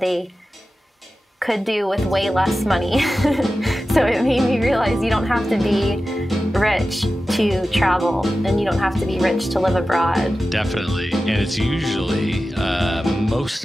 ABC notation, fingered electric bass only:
X:1
M:4/4
L:1/16
Q:1/4=125
K:F
V:1 name="Fingered electric bass" clef=bass
z16 | F,,,2 z F,,, C,,2 F,,2 A,,,2 F,,,4 =B,,,2 | C,,2 z C,, G,,,2 C,2 C,,2 D,,3 z C,, E,,, | F,,,2 z F,,, F,,2 C,,2 A,,,2 F,,,4 =B,,,2 |
C,,2 z C,, G,,,2 C,2 C,,2 D,,3 z C,, E,,, | F,,,2 z F,,, C,,2 F,,2 A,,,2 F,,,4 =B,,,2 | C,,2 z C,, G,,,2 C,2 C,,2 D,,2 C,, z E,,,2 |]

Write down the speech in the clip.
they could do with way less money. so it made me realize you don't have to be rich to travel and you don't have to be rich to live abroad. Definitely. And it's usually uh, most